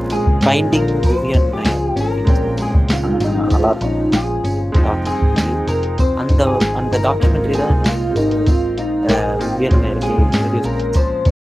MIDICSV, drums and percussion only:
0, 0, Header, 1, 2, 480
1, 0, Start_track
1, 0, Tempo, 619835
1, 1760, Time_signature, 4, 2, 24, 8
1, 8757, End_track
2, 0, Start_track
2, 0, Title_t, "Drums"
2, 76, Note_on_c, 9, 54, 49
2, 79, Note_on_c, 9, 42, 78
2, 153, Note_off_c, 9, 54, 0
2, 156, Note_off_c, 9, 42, 0
2, 204, Note_on_c, 9, 36, 77
2, 282, Note_off_c, 9, 36, 0
2, 318, Note_on_c, 9, 42, 81
2, 327, Note_on_c, 9, 54, 86
2, 330, Note_on_c, 9, 38, 108
2, 395, Note_off_c, 9, 42, 0
2, 405, Note_off_c, 9, 54, 0
2, 408, Note_off_c, 9, 38, 0
2, 562, Note_on_c, 9, 42, 79
2, 563, Note_on_c, 9, 54, 55
2, 639, Note_off_c, 9, 42, 0
2, 640, Note_off_c, 9, 54, 0
2, 682, Note_on_c, 9, 42, 49
2, 760, Note_off_c, 9, 42, 0
2, 797, Note_on_c, 9, 42, 82
2, 801, Note_on_c, 9, 36, 76
2, 801, Note_on_c, 9, 54, 47
2, 874, Note_off_c, 9, 42, 0
2, 878, Note_off_c, 9, 54, 0
2, 879, Note_off_c, 9, 36, 0
2, 1035, Note_on_c, 9, 42, 67
2, 1038, Note_on_c, 9, 54, 28
2, 1039, Note_on_c, 9, 36, 93
2, 1113, Note_off_c, 9, 42, 0
2, 1115, Note_off_c, 9, 54, 0
2, 1117, Note_off_c, 9, 36, 0
2, 1275, Note_on_c, 9, 42, 87
2, 1280, Note_on_c, 9, 54, 73
2, 1283, Note_on_c, 9, 38, 115
2, 1353, Note_off_c, 9, 42, 0
2, 1358, Note_off_c, 9, 54, 0
2, 1361, Note_off_c, 9, 38, 0
2, 1525, Note_on_c, 9, 42, 59
2, 1527, Note_on_c, 9, 54, 44
2, 1603, Note_off_c, 9, 42, 0
2, 1605, Note_off_c, 9, 54, 0
2, 1759, Note_on_c, 9, 42, 79
2, 1760, Note_on_c, 9, 36, 114
2, 1768, Note_on_c, 9, 54, 26
2, 1836, Note_off_c, 9, 42, 0
2, 1837, Note_off_c, 9, 36, 0
2, 1846, Note_off_c, 9, 54, 0
2, 1993, Note_on_c, 9, 54, 47
2, 1997, Note_on_c, 9, 42, 82
2, 2071, Note_off_c, 9, 54, 0
2, 2075, Note_off_c, 9, 42, 0
2, 2123, Note_on_c, 9, 36, 86
2, 2201, Note_off_c, 9, 36, 0
2, 2234, Note_on_c, 9, 42, 79
2, 2245, Note_on_c, 9, 54, 83
2, 2246, Note_on_c, 9, 38, 108
2, 2311, Note_off_c, 9, 42, 0
2, 2322, Note_off_c, 9, 54, 0
2, 2324, Note_off_c, 9, 38, 0
2, 2480, Note_on_c, 9, 54, 54
2, 2481, Note_on_c, 9, 42, 76
2, 2485, Note_on_c, 9, 38, 37
2, 2558, Note_off_c, 9, 54, 0
2, 2559, Note_off_c, 9, 42, 0
2, 2562, Note_off_c, 9, 38, 0
2, 2714, Note_on_c, 9, 42, 83
2, 2719, Note_on_c, 9, 36, 81
2, 2721, Note_on_c, 9, 54, 50
2, 2791, Note_off_c, 9, 42, 0
2, 2797, Note_off_c, 9, 36, 0
2, 2799, Note_off_c, 9, 54, 0
2, 2952, Note_on_c, 9, 42, 62
2, 2958, Note_on_c, 9, 54, 29
2, 3029, Note_off_c, 9, 42, 0
2, 3035, Note_off_c, 9, 54, 0
2, 3195, Note_on_c, 9, 42, 86
2, 3201, Note_on_c, 9, 54, 73
2, 3203, Note_on_c, 9, 38, 108
2, 3272, Note_off_c, 9, 42, 0
2, 3278, Note_off_c, 9, 54, 0
2, 3280, Note_off_c, 9, 38, 0
2, 3444, Note_on_c, 9, 42, 60
2, 3449, Note_on_c, 9, 54, 43
2, 3522, Note_off_c, 9, 42, 0
2, 3526, Note_off_c, 9, 54, 0
2, 3675, Note_on_c, 9, 42, 82
2, 3677, Note_on_c, 9, 36, 101
2, 3690, Note_on_c, 9, 54, 28
2, 3753, Note_off_c, 9, 42, 0
2, 3755, Note_off_c, 9, 36, 0
2, 3767, Note_off_c, 9, 54, 0
2, 3915, Note_on_c, 9, 42, 84
2, 3918, Note_on_c, 9, 54, 49
2, 3992, Note_off_c, 9, 42, 0
2, 3996, Note_off_c, 9, 54, 0
2, 4041, Note_on_c, 9, 36, 82
2, 4118, Note_off_c, 9, 36, 0
2, 4153, Note_on_c, 9, 42, 83
2, 4166, Note_on_c, 9, 38, 105
2, 4167, Note_on_c, 9, 54, 82
2, 4231, Note_off_c, 9, 42, 0
2, 4243, Note_off_c, 9, 38, 0
2, 4245, Note_off_c, 9, 54, 0
2, 4395, Note_on_c, 9, 42, 74
2, 4400, Note_on_c, 9, 54, 48
2, 4473, Note_off_c, 9, 42, 0
2, 4478, Note_off_c, 9, 54, 0
2, 4515, Note_on_c, 9, 42, 50
2, 4592, Note_off_c, 9, 42, 0
2, 4631, Note_on_c, 9, 42, 80
2, 4636, Note_on_c, 9, 36, 81
2, 4641, Note_on_c, 9, 54, 54
2, 4708, Note_off_c, 9, 42, 0
2, 4714, Note_off_c, 9, 36, 0
2, 4718, Note_off_c, 9, 54, 0
2, 4869, Note_on_c, 9, 42, 61
2, 4874, Note_on_c, 9, 54, 30
2, 4875, Note_on_c, 9, 36, 93
2, 4947, Note_off_c, 9, 42, 0
2, 4951, Note_off_c, 9, 54, 0
2, 4952, Note_off_c, 9, 36, 0
2, 5111, Note_on_c, 9, 42, 82
2, 5118, Note_on_c, 9, 54, 77
2, 5119, Note_on_c, 9, 38, 116
2, 5189, Note_off_c, 9, 42, 0
2, 5196, Note_off_c, 9, 54, 0
2, 5197, Note_off_c, 9, 38, 0
2, 5362, Note_on_c, 9, 42, 63
2, 5367, Note_on_c, 9, 54, 41
2, 5439, Note_off_c, 9, 42, 0
2, 5445, Note_off_c, 9, 54, 0
2, 5594, Note_on_c, 9, 42, 81
2, 5596, Note_on_c, 9, 36, 106
2, 5610, Note_on_c, 9, 54, 26
2, 5671, Note_off_c, 9, 42, 0
2, 5673, Note_off_c, 9, 36, 0
2, 5687, Note_off_c, 9, 54, 0
2, 5833, Note_on_c, 9, 54, 50
2, 5835, Note_on_c, 9, 42, 80
2, 5910, Note_off_c, 9, 54, 0
2, 5912, Note_off_c, 9, 42, 0
2, 5961, Note_on_c, 9, 36, 77
2, 6038, Note_off_c, 9, 36, 0
2, 6073, Note_on_c, 9, 42, 76
2, 6082, Note_on_c, 9, 54, 81
2, 6085, Note_on_c, 9, 38, 106
2, 6150, Note_off_c, 9, 42, 0
2, 6160, Note_off_c, 9, 54, 0
2, 6163, Note_off_c, 9, 38, 0
2, 6317, Note_on_c, 9, 42, 68
2, 6321, Note_on_c, 9, 54, 55
2, 6394, Note_off_c, 9, 42, 0
2, 6399, Note_off_c, 9, 54, 0
2, 6436, Note_on_c, 9, 42, 47
2, 6514, Note_off_c, 9, 42, 0
2, 6553, Note_on_c, 9, 42, 81
2, 6558, Note_on_c, 9, 36, 86
2, 6561, Note_on_c, 9, 54, 48
2, 6631, Note_off_c, 9, 42, 0
2, 6635, Note_off_c, 9, 36, 0
2, 6639, Note_off_c, 9, 54, 0
2, 6795, Note_on_c, 9, 42, 67
2, 6796, Note_on_c, 9, 54, 29
2, 6872, Note_off_c, 9, 42, 0
2, 6873, Note_off_c, 9, 54, 0
2, 7036, Note_on_c, 9, 42, 86
2, 7040, Note_on_c, 9, 54, 80
2, 7044, Note_on_c, 9, 38, 101
2, 7113, Note_off_c, 9, 42, 0
2, 7118, Note_off_c, 9, 54, 0
2, 7121, Note_off_c, 9, 38, 0
2, 7285, Note_on_c, 9, 42, 62
2, 7288, Note_on_c, 9, 54, 46
2, 7362, Note_off_c, 9, 42, 0
2, 7366, Note_off_c, 9, 54, 0
2, 7518, Note_on_c, 9, 42, 79
2, 7519, Note_on_c, 9, 36, 105
2, 7531, Note_on_c, 9, 54, 25
2, 7596, Note_off_c, 9, 42, 0
2, 7597, Note_off_c, 9, 36, 0
2, 7608, Note_off_c, 9, 54, 0
2, 7753, Note_on_c, 9, 54, 50
2, 7757, Note_on_c, 9, 42, 74
2, 7830, Note_off_c, 9, 54, 0
2, 7835, Note_off_c, 9, 42, 0
2, 7883, Note_on_c, 9, 36, 84
2, 7961, Note_off_c, 9, 36, 0
2, 7993, Note_on_c, 9, 42, 74
2, 8001, Note_on_c, 9, 54, 77
2, 8006, Note_on_c, 9, 38, 107
2, 8071, Note_off_c, 9, 42, 0
2, 8079, Note_off_c, 9, 54, 0
2, 8083, Note_off_c, 9, 38, 0
2, 8239, Note_on_c, 9, 42, 75
2, 8241, Note_on_c, 9, 54, 57
2, 8317, Note_off_c, 9, 42, 0
2, 8318, Note_off_c, 9, 54, 0
2, 8359, Note_on_c, 9, 42, 48
2, 8437, Note_off_c, 9, 42, 0
2, 8475, Note_on_c, 9, 42, 73
2, 8481, Note_on_c, 9, 36, 81
2, 8485, Note_on_c, 9, 54, 49
2, 8553, Note_off_c, 9, 42, 0
2, 8558, Note_off_c, 9, 36, 0
2, 8562, Note_off_c, 9, 54, 0
2, 8714, Note_on_c, 9, 42, 66
2, 8719, Note_on_c, 9, 36, 97
2, 8722, Note_on_c, 9, 54, 30
2, 8757, Note_off_c, 9, 36, 0
2, 8757, Note_off_c, 9, 42, 0
2, 8757, Note_off_c, 9, 54, 0
2, 8757, End_track
0, 0, End_of_file